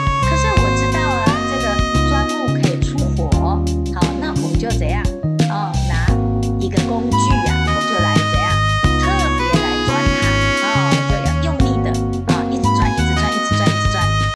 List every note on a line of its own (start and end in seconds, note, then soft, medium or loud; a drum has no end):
0.00 0.24 C#3 medium
0.00 0.25 C#5 medium
0.07 kick medium
0.22 0.48 C#2 medium
0.22 0.92 C5 medium
0.22 closed hi-hat medium
0.56 1.10 G#1 medium
0.56 1.15 A#3 medium
0.56 1.15 C4 medium
0.56 1.16 F#4 medium
0.56 kick loud
0.56 closed hi-hat medium
0.92 1.24 C5 medium
0.92 closed hi-hat medium
1.10 1.60 F#1 medium
1.10 closed hi-hat soft
1.25 1.95 A#3 medium
1.25 1.95 C4 medium
1.25 1.96 F#4 medium
1.25 2.60 D#5 medium
1.25 snare loud
1.25 closed hi-hat medium
1.60 1.86 C2 loud
1.60 closed hi-hat medium
1.79 kick medium
1.79 closed hi-hat soft
1.93 2.21 C#2 medium
1.93 3.10 B3 medium
1.93 3.10 D#4 medium
1.93 3.11 F4 medium
1.93 closed hi-hat medium
2.29 closed hi-hat medium
2.48 3.00 C#3 medium
2.48 closed hi-hat soft
2.63 snare loud
2.63 closed hi-hat medium
2.82 kick medium
2.98 3.24 C#2 loud
2.98 closed hi-hat medium
3.17 closed hi-hat soft
3.32 3.86 D#2 medium
3.32 3.90 G3 medium
3.32 3.91 C#4 medium
3.32 3.91 F4 loud
3.32 kick loud
3.32 closed hi-hat medium
3.67 closed hi-hat medium
3.86 4.37 C#2 medium
3.86 closed hi-hat soft
4.01 5.17 G3 medium
4.01 5.17 C#4 medium
4.01 5.18 F4 medium
4.01 snare loud
4.01 closed hi-hat medium
4.36 4.62 D#3 medium
4.36 open hi-hat medium
4.55 kick medium
4.55 closed hi-hat soft
4.70 4.96 A#1 medium
4.70 closed hi-hat medium
4.89 closed hi-hat soft
5.05 5.22 C#5 medium
5.05 kick medium
5.05 closed hi-hat medium
5.23 5.73 D#3 medium
5.23 5.38 D#5 medium
5.39 5.57 F5 medium
5.39 snare loud
5.39 closed hi-hat medium
5.58 6.05 G5 medium
5.74 5.91 C2 medium
5.74 open hi-hat medium
5.92 6.07 A#1 medium
5.92 snare soft
6.08 6.62 G#1 medium
6.08 6.66 A#3 medium
6.08 6.67 C4 medium
6.08 6.67 F#4 medium
6.08 kick loud
6.08 closed hi-hat medium
6.43 closed hi-hat medium
6.61 7.13 F#1 medium
6.61 closed hi-hat soft
6.77 7.93 A#3 medium
6.77 7.93 C4 medium
6.77 7.93 F#4 medium
6.77 snare loud
6.77 closed hi-hat medium
7.12 7.38 G#2 medium
7.12 7.35 B5 loud
7.12 closed hi-hat medium
7.30 7.47 G#5 medium
7.30 kick medium
7.30 closed hi-hat soft
7.46 7.72 D#2 medium
7.46 7.66 F#5 medium
7.46 closed hi-hat medium
7.65 9.07 D#5 loud
7.65 snare soft
7.65 closed hi-hat soft
7.81 closed hi-hat soft
7.99 8.51 G#2 medium
8.15 snare loud
8.15 closed hi-hat medium
8.34 kick medium
8.34 closed hi-hat soft
8.49 8.76 G#1 loud
8.49 closed hi-hat medium
8.69 closed hi-hat soft
8.83 9.38 C#2 medium
8.83 9.42 B3 medium
8.83 9.42 D#4 medium
8.83 9.43 F4 medium
8.83 kick loud
8.83 closed hi-hat medium
9.03 9.37 C#5 medium
9.03 closed hi-hat soft
9.19 closed hi-hat medium
9.38 9.89 B1 medium
9.38 9.53 B4 medium
9.38 closed hi-hat soft
9.52 10.68 B3 medium
9.52 10.69 D#4 medium
9.52 10.69 F4 medium
9.52 9.91 G#4 medium
9.52 snare loud
9.52 closed hi-hat medium
9.87 10.14 C#3 loud
9.87 11.57 C#4 loud
9.87 closed hi-hat medium
10.06 kick medium
10.06 closed hi-hat soft
10.22 10.48 G#1 loud
10.22 closed hi-hat medium
10.41 closed hi-hat soft
10.57 closed hi-hat medium
10.75 11.27 C#3 medium
10.91 11.08 G#5 medium
10.91 snare loud
10.91 closed hi-hat medium
11.09 11.24 F5 medium
11.09 kick medium
11.09 closed hi-hat soft
11.25 11.51 D#2 loud
11.25 11.58 C#5 medium
11.25 closed hi-hat medium
11.59 12.12 G#1 medium
11.59 12.18 A#3 medium
11.59 12.18 C4 medium
11.59 12.19 F#4 loud
11.59 kick loud
11.59 closed hi-hat medium
11.94 closed hi-hat medium
12.12 12.65 F#1 medium
12.12 closed hi-hat soft
12.28 13.44 A#3 loud
12.28 13.44 C4 medium
12.28 13.45 F#4 medium
12.28 snare loud
12.28 closed hi-hat medium
12.63 12.89 G#2 loud
12.63 12.82 B5 loud
12.63 closed hi-hat medium
12.82 13.02 G#5 medium
12.82 kick medium
12.82 closed hi-hat soft
12.98 13.24 D#2 medium
12.98 13.20 F#5 medium
12.98 closed hi-hat medium
13.16 14.34 D#5 loud
13.16 snare soft
13.16 closed hi-hat soft
13.32 closed hi-hat medium
13.51 14.02 G#2 medium
13.51 snare soft
13.66 snare loud
13.66 closed hi-hat medium
13.85 kick medium
13.85 closed hi-hat soft
14.00 14.27 G#1 loud
14.00 closed hi-hat medium
14.20 snare soft
14.20 closed hi-hat soft